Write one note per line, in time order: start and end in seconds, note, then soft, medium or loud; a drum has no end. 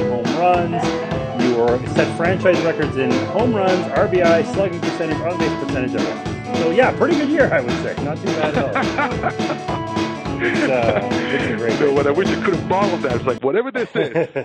0.00 0.12 E1 loud
0.00 0.14 E2 medium
0.00 0.14 B2 medium
0.00 0.15 E3 medium
0.00 0.14 G#3 medium
0.00 0.13 B3 medium
0.00 0.12 E4 medium
0.00 0.14 B4 loud
0.13 0.23 E3 soft
0.13 0.23 G#3 soft
0.13 0.24 B3 soft
0.13 0.24 E4 medium
0.13 muted upright bass stroke medium
0.23 0.40 G#1 loud
0.23 0.42 E2 loud
0.23 0.43 B2 loud
0.23 0.43 E3 medium
0.23 0.43 G#3 loud
0.23 0.42 B3 medium
0.23 0.41 E4 loud
0.23 snare loud
0.23 open hi-hat medium
0.42 0.52 G#1 loud
0.42 0.50 E3 medium
0.42 0.52 G#3 medium
0.42 0.53 B3 medium
0.42 0.53 E4 medium
0.52 0.69 G#1 loud
0.52 0.71 E3 medium
0.52 0.72 G#3 medium
0.52 0.71 B3 medium
0.52 0.70 E4 medium
0.52 kick loud
0.52 open hi-hat medium
0.71 0.81 B1 medium
0.71 0.80 E3 medium
0.71 0.81 G#3 soft
0.71 0.81 B3 medium
0.71 0.82 E4 medium
0.71 0.82 B4 medium
0.71 0.82 G5 loud
0.80 0.98 C#2 medium
0.80 1.00 E2 medium
0.80 1.00 B2 medium
0.80 1.00 E3 medium
0.80 1.01 G#3 medium
0.80 1.00 B3 medium
0.80 0.98 E4 loud
0.80 1.00 B4 medium
0.80 1.01 G5 medium
0.80 snare loud
0.80 open hi-hat medium
1.00 1.09 E3 medium
1.00 1.10 G#3 medium
1.00 1.11 B3 soft
1.00 1.10 E4 medium
1.00 1.10 G#4 medium
1.00 1.11 E5 loud
1.00 muted upright bass stroke medium
1.10 1.26 D2 loud
1.10 1.29 D3 medium
1.10 1.29 A3 medium
1.10 1.29 D4 medium
1.10 1.27 F#4 medium
1.10 1.28 C5 medium
1.10 1.29 E5 medium
1.10 kick loud
1.10 open hi-hat medium
1.28 1.38 A3 soft
1.28 1.39 D4 soft
1.28 1.39 F#4 medium
1.28 1.85 F#5 loud
1.28 muted upright bass stroke medium
1.38 1.55 F#2 medium
1.38 1.57 D3 medium
1.38 1.58 A3 medium
1.38 1.57 D4 medium
1.38 1.55 F#4 medium
1.38 snare loud
1.38 open hi-hat medium
1.56 1.67 F#2 loud
1.56 1.66 A3 soft
1.56 1.68 D4 medium
1.56 1.67 F#4 medium
1.67 1.86 D3 medium
1.67 1.86 A3 medium
1.67 1.85 D4 medium
1.67 1.83 F#4 medium
1.67 kick loud
1.67 open hi-hat medium
1.85 1.94 A3 medium
1.85 1.95 D4 medium
1.85 1.96 F#4 medium
1.85 kick medium
1.95 2.12 G#1 medium
1.95 2.14 D3 loud
1.95 2.15 A3 loud
1.95 2.14 D4 loud
1.95 2.12 F#4 loud
1.95 snare loud
1.95 open hi-hat medium
2.13 2.24 A3 medium
2.13 2.25 D4 medium
2.13 2.24 F#4 medium
2.13 muted upright bass stroke medium
2.24 2.40 A1 loud
2.24 2.43 A2 medium
2.24 2.43 E3 medium
2.24 2.44 A3 medium
2.24 2.42 C#4 medium
2.24 2.40 E4 loud
2.24 kick loud
2.24 open hi-hat medium
2.42 2.52 A3 soft
2.42 2.53 C#4 medium
2.42 2.53 E4 medium
2.42 2.53 C5 loud
2.42 muted upright bass stroke medium
2.52 2.70 C#2 medium
2.52 2.71 A2 medium
2.52 2.72 E3 medium
2.52 2.72 A3 medium
2.52 2.71 C#4 medium
2.52 2.70 E4 medium
2.52 2.71 G4 medium
2.52 snare loud
2.52 open hi-hat medium
2.71 2.81 C#2 loud
2.71 2.81 A3 soft
2.71 2.82 C#4 medium
2.71 2.82 E4 medium
2.71 2.82 A4 medium
2.80 2.98 D2 loud
2.80 3.00 D3 medium
2.80 2.99 D4 medium
2.80 2.97 F#4 medium
2.80 3.00 D5 medium
2.80 kick loud
2.80 open hi-hat medium
2.98 3.09 A2 medium
2.98 3.08 A3 soft
2.98 3.09 D4 medium
2.98 3.10 F#4 medium
2.98 3.10 A4 medium
3.09 3.26 G#1 medium
3.09 3.28 D3 medium
3.09 3.29 A3 medium
3.09 3.28 D4 medium
3.09 3.26 F#4 medium
3.09 3.28 C5 medium
3.09 snare loud
3.09 open hi-hat medium
3.27 3.38 A3 soft
3.27 3.39 D4 medium
3.27 3.38 F#4 medium
3.27 3.39 E5 loud
3.27 muted upright bass stroke medium
3.37 3.55 A1 loud
3.37 3.57 A2 medium
3.37 3.57 E3 medium
3.37 3.58 A3 medium
3.37 3.57 C#4 medium
3.37 3.55 E4 medium
3.37 3.56 A4 medium
3.37 kick loud
3.37 open hi-hat medium
3.56 3.67 A3 soft
3.56 3.68 C#4 soft
3.56 3.67 E4 medium
3.56 3.67 C5 loud
3.56 muted upright bass stroke medium
3.66 3.84 C#2 loud
3.66 3.86 A2 medium
3.66 3.86 E3 medium
3.66 3.87 A3 medium
3.66 3.86 C#4 medium
3.66 3.82 G5 loud
3.66 snare loud
3.66 open hi-hat medium
3.70 3.84 E4 loud
3.83 3.96 E4 medium
3.83 4.50 E5 loud
3.87 3.95 C#2 loud
3.87 3.97 A3 soft
3.87 3.97 C#4 medium
3.96 4.12 E1 loud
3.96 4.15 E3 medium
3.96 4.15 G#3 medium
3.96 4.14 B3 medium
3.96 4.13 E4 medium
3.96 kick loud
3.96 open hi-hat medium
4.14 4.23 B1 medium
4.14 4.24 E3 medium
4.14 4.24 G#3 medium
4.14 4.25 B3 medium
4.14 4.25 E4 medium
4.14 kick medium
4.24 4.41 G#1 loud
4.24 4.43 E2 loud
4.24 4.43 B2 medium
4.24 4.44 E3 loud
4.24 4.43 G#3 medium
4.24 4.42 B3 loud
4.24 4.41 E4 loud
4.24 snare loud
4.24 open hi-hat medium
4.42 4.52 E3 medium
4.42 4.53 G#3 soft
4.42 4.53 B3 medium
4.42 4.49 B3 medium
4.42 4.53 E4 medium
4.42 muted upright bass stroke medium
4.52 4.69 A1 medium
4.52 4.71 A2 medium
4.52 4.72 E3 medium
4.52 4.83 A3 medium
4.52 4.72 A3 medium
4.52 4.71 C#4 medium
4.52 4.69 E4 medium
4.52 kick loud
4.52 closed hi-hat medium
4.70 4.81 A3 soft
4.70 4.82 C#4 soft
4.70 4.81 E4 soft
4.70 muted upright bass stroke medium
4.70 closed hi-hat medium
4.81 4.98 C#2 medium
4.81 5.00 A2 medium
4.81 5.01 E3 medium
4.81 5.01 A3 medium
4.81 5.00 C#4 medium
4.81 4.98 E4 medium
4.81 5.02 F#4 loud
4.81 snare loud
4.81 closed hi-hat medium
4.99 5.10 C#2 medium
4.99 5.09 A3 soft
4.99 5.10 C#4 soft
4.99 5.10 E4 medium
4.99 closed hi-hat medium
5.04 5.13 F#4 loud
5.09 5.27 C#2 medium
5.09 5.29 E3 medium
5.09 5.29 A3 medium
5.09 5.28 C#4 medium
5.09 5.27 E4 medium
5.09 5.18 E4 medium
5.09 kick loud
5.09 closed hi-hat medium
5.28 5.38 E2 medium
5.28 5.37 A3 soft
5.28 5.38 C#4 medium
5.28 5.39 E4 medium
5.28 closed hi-hat medium
5.33 5.61 E4 loud
5.37 5.56 E2 medium
5.37 5.57 A2 medium
5.37 5.57 E3 medium
5.37 5.58 A3 medium
5.37 5.57 C#4 medium
5.37 5.55 E4 medium
5.37 snare loud
5.37 closed hi-hat medium
5.57 5.67 A3 soft
5.57 5.68 C#4 soft
5.57 5.68 E4 medium
5.57 muted upright bass stroke medium
5.57 closed hi-hat medium
5.62 6.00 C#4 medium
5.68 5.84 D2 medium
5.68 5.87 D3 medium
5.68 5.87 A3 medium
5.68 5.87 D4 medium
5.68 5.86 F#4 medium
5.68 kick loud
5.68 closed hi-hat medium
5.87 5.96 A3 soft
5.87 5.97 D4 soft
5.87 5.97 F#4 medium
5.87 muted upright bass stroke medium
5.87 closed hi-hat medium
5.96 6.12 F#2 medium
5.96 6.16 D3 medium
5.96 6.16 A3 medium
5.96 6.15 D4 medium
5.96 6.27 D4 medium
5.96 6.13 F#4 loud
5.96 snare loud
5.96 closed hi-hat medium
6.14 6.23 F#2 medium
6.14 6.26 D4 medium
6.14 6.25 F#4 medium
6.14 closed hi-hat medium
6.18 6.25 A3 soft
6.25 6.44 D3 medium
6.25 6.45 A3 medium
6.25 6.45 D4 medium
6.25 6.46 D4 medium
6.25 6.43 F#4 medium
6.25 kick loud
6.25 closed hi-hat medium
6.44 6.52 A2 medium
6.44 6.54 A3 medium
6.44 6.85 B3 medium
6.44 6.54 D4 medium
6.44 6.54 F#4 medium
6.44 closed hi-hat medium
6.53 6.69 A2 medium
6.53 6.72 D3 medium
6.53 6.73 A3 medium
6.53 6.73 D4 medium
6.53 6.71 F#4 medium
6.53 snare loud
6.53 closed hi-hat medium
6.72 6.82 A3 soft
6.72 6.84 D4 soft
6.72 6.83 F#4 medium
6.72 muted upright bass stroke medium
6.72 closed hi-hat medium
6.82 6.98 A1 loud
6.82 7.01 A2 medium
6.82 7.02 E3 medium
6.82 7.02 A3 medium
6.82 7.13 A3 medium
6.82 7.01 C#4 medium
6.82 6.99 E4 medium
6.82 kick loud
6.82 closed hi-hat medium
7.01 7.10 A3 soft
7.01 7.11 C#4 soft
7.01 7.11 E4 medium
7.01 muted upright bass stroke medium
7.01 closed hi-hat medium
7.10 7.27 C#2 medium
7.10 7.30 A2 medium
7.10 7.30 E3 medium
7.10 7.30 A3 medium
7.10 7.38 C#4 medium
7.10 7.30 C#4 medium
7.10 7.28 E4 medium
7.10 snare loud
7.10 closed hi-hat medium
7.29 7.38 C#2 loud
7.29 7.39 A3 soft
7.29 7.41 C#4 medium
7.29 7.40 E4 medium
7.29 closed hi-hat medium
7.39 7.55 C#2 loud
7.39 7.58 E3 medium
7.39 7.59 A3 medium
7.39 7.59 C#4 medium
7.39 7.56 E4 medium
7.39 kick loud
7.39 closed hi-hat medium
7.58 7.67 E2 medium
7.58 7.68 A3 medium
7.58 7.68 C#4 medium
7.58 7.68 E4 medium
7.58 closed hi-hat medium
7.68 7.84 E2 medium
7.68 7.87 A2 medium
7.68 7.87 E3 medium
7.68 7.87 A3 medium
7.68 7.86 C#4 medium
7.68 7.85 E4 loud
7.68 snare loud
7.68 closed hi-hat medium
7.86 7.96 A3 soft
7.86 7.96 C#4 medium
7.86 7.97 E4 medium
7.86 muted upright bass stroke medium
7.86 closed hi-hat medium
7.96 8.12 A1 medium
7.96 8.15 A2 medium
7.96 8.16 E3 medium
7.96 8.16 A3 medium
7.96 8.15 C#4 medium
7.96 8.13 E4 medium
7.96 kick loud
7.96 closed hi-hat medium
8.14 8.26 A3 medium
8.14 8.26 C#4 medium
8.14 8.25 E4 medium
8.14 muted upright bass stroke medium
8.14 closed hi-hat medium
8.26 8.42 C#2 medium
8.26 8.44 A2 medium
8.26 8.45 E3 medium
8.26 8.45 A3 medium
8.26 8.45 C#4 medium
8.26 8.43 E4 loud
8.26 snare loud
8.26 closed hi-hat medium
8.44 8.52 C#2 medium
8.44 8.54 A3 medium
8.44 8.55 C#4 medium
8.44 8.54 E4 medium
8.44 closed hi-hat medium
8.54 8.72 E3 medium
8.54 8.73 A3 medium
8.54 8.73 C#4 medium
8.54 8.71 E4 medium
8.54 kick loud
8.54 closed hi-hat medium
8.72 8.82 E2 medium
8.72 8.82 A3 medium
8.72 8.83 C#4 medium
8.72 8.82 E4 medium
8.72 closed hi-hat medium
8.82 8.98 C#2 medium
8.82 9.01 A2 medium
8.82 9.01 E3 loud
8.82 9.01 A3 medium
8.82 9.00 C#4 medium
8.82 8.98 E4 loud
8.82 snare loud
8.82 closed hi-hat medium
8.99 9.10 A3 soft
8.99 9.11 B3 medium
8.99 9.11 C#4 soft
8.99 9.10 E4 soft
8.99 muted upright bass stroke medium
8.99 closed hi-hat medium
9.10 9.27 D2 medium
9.10 9.29 D3 medium
9.10 9.37 A3 medium
9.10 9.30 A3 medium
9.10 9.29 D4 medium
9.10 9.27 F#4 medium
9.10 kick loud
9.10 closed hi-hat medium
9.28 9.38 A3 soft
9.28 9.38 D4 soft
9.28 9.39 F#4 medium
9.28 closed hi-hat medium
9.38 9.55 F#2 medium
9.38 9.57 D3 medium
9.38 9.58 A3 medium
9.38 9.57 D4 medium
9.38 9.68 F#4 loud
9.38 9.56 F#4 medium
9.38 snare loud
9.38 closed hi-hat medium
9.57 9.66 F#2 medium
9.57 9.68 A3 soft
9.57 9.68 D4 medium
9.57 9.68 F#4 medium
9.57 closed hi-hat medium
9.67 9.84 F#2 loud
9.67 9.86 D3 medium
9.67 9.87 A3 medium
9.67 9.86 D4 medium
9.67 9.85 E4 medium
9.67 9.84 F#4 medium
9.67 kick loud
9.67 closed hi-hat medium
9.85 9.95 A2 medium
9.85 9.96 A3 soft
9.85 9.96 D4 medium
9.85 10.13 E4 loud
9.85 9.96 F#4 medium
9.85 closed hi-hat medium
9.96 10.12 A2 medium
9.96 10.15 D3 medium
9.96 10.15 A3 medium
9.96 10.15 D4 medium
9.96 10.14 F#4 medium
9.96 snare loud
9.96 closed hi-hat medium
10.15 10.23 A3 soft
10.15 10.25 D4 medium
10.15 10.24 D4 soft
10.15 10.25 F#4 medium
10.15 muted upright bass stroke medium
10.15 closed hi-hat medium
10.24 10.41 D2 loud
10.24 10.43 D3 medium
10.24 10.43 A3 medium
10.24 10.52 C#4 loud
10.24 10.44 D4 medium
10.24 10.42 F#4 medium
10.24 kick loud
10.24 closed hi-hat medium
10.43 10.53 A3 soft
10.43 10.54 D4 soft
10.43 10.53 F#4 medium
10.43 muted upright bass stroke medium
10.43 closed hi-hat medium
10.52 10.72 D3 medium
10.52 10.72 A3 medium
10.52 10.81 D4 loud
10.52 10.73 D4 medium
10.52 10.71 F#4 medium
10.52 snare loud
10.52 closed hi-hat medium
10.72 10.81 F#2 medium
10.72 10.82 A3 soft
10.72 10.83 D4 medium
10.72 10.82 F#4 medium
10.72 closed hi-hat medium
10.82 11.01 D3 medium
10.82 11.01 A3 medium
10.82 11.00 D4 medium
10.82 11.02 D4 medium
10.82 11.00 F#4 medium
10.82 kick loud
10.82 closed hi-hat medium
11.01 11.09 A2 medium
11.01 11.11 A3 soft
11.01 11.40 B3 medium
11.01 11.11 D4 soft
11.01 11.11 F#4 medium
11.01 closed hi-hat medium
11.11 11.26 A2 medium
11.11 11.29 D3 medium
11.11 11.30 A3 medium
11.11 11.30 D4 medium
11.11 11.27 F#4 medium
11.11 snare loud
11.11 closed hi-hat medium
11.29 11.39 A3 soft
11.29 11.40 D4 soft
11.29 11.39 F#4 medium
11.29 muted upright bass stroke medium
11.29 closed hi-hat medium
11.39 11.55 A1 medium
11.39 11.58 A2 medium
11.39 11.58 E3 medium
11.39 11.66 A3 medium
11.39 11.58 A3 medium
11.39 11.59 C#4 medium
11.39 11.56 E4 medium
11.39 kick loud
11.39 closed hi-hat medium
11.57 11.67 A3 soft
11.57 11.67 C#4 soft
11.57 11.68 E4 medium
11.57 muted upright bass stroke medium
11.57 closed hi-hat medium
11.67 11.84 C#2 medium
11.67 11.86 A2 medium
11.67 11.86 E3 medium
11.67 11.86 A3 medium
11.67 11.95 C#4 medium
11.67 11.86 C#4 medium
11.67 11.84 E4 medium
11.67 snare loud
11.67 closed hi-hat medium
11.86 11.95 C#2 medium
11.86 11.96 A3 soft
11.86 11.97 C#4 medium
11.86 11.96 E4 medium
11.86 closed hi-hat medium
11.96 12.14 E3 medium
11.96 12.15 A3 medium
11.96 12.14 C#4 medium
11.96 12.12 E4 medium
11.96 kick loud
11.96 closed hi-hat loud
12.13 12.23 E2 medium
12.13 12.24 A3 soft
12.13 12.24 C#4 medium
12.13 12.24 E4 medium
12.13 closed hi-hat medium
12.24 12.40 E2 medium
12.24 12.43 A2 medium
12.24 12.43 E3 medium
12.24 12.43 A3 loud
12.24 12.43 C#4 loud
12.24 12.40 E4 loud
12.24 snare loud
12.24 closed hi-hat medium
12.42 12.52 A3 soft
12.42 12.53 C#4 medium
12.42 12.52 E4 medium
12.42 muted upright bass stroke medium
12.42 closed hi-hat medium
12.52 12.69 A1 loud
12.52 12.71 A2 medium
12.52 12.71 E3 medium
12.52 12.72 A3 loud
12.52 12.71 C#4 medium
12.52 12.69 E4 medium
12.52 kick loud
12.52 closed hi-hat medium
12.70 12.81 A3 soft
12.70 12.81 C#4 soft
12.70 12.81 E4 medium
12.70 muted upright bass stroke medium
12.70 closed hi-hat medium
12.80 12.97 C#2 medium
12.80 12.99 A2 medium
12.80 13.00 E3 medium
12.80 13.00 A3 medium
12.80 13.00 C#4 medium
12.80 12.98 E4 loud
12.80 snare loud
12.80 closed hi-hat medium
12.99 13.09 C#2 medium
12.99 13.09 A3 soft
12.99 13.10 C#4 medium
12.99 13.10 E4 medium
12.99 closed hi-hat medium
13.08 13.25 C#2 medium
13.08 13.28 E3 medium
13.08 13.29 A3 medium
13.08 13.28 C#4 medium
13.08 13.26 E4 medium
13.08 kick loud
13.08 closed hi-hat medium
13.27 13.37 E2 medium
13.27 13.38 A3 soft
13.27 13.38 C#4 medium
13.27 13.38 E4 medium
13.27 closed hi-hat medium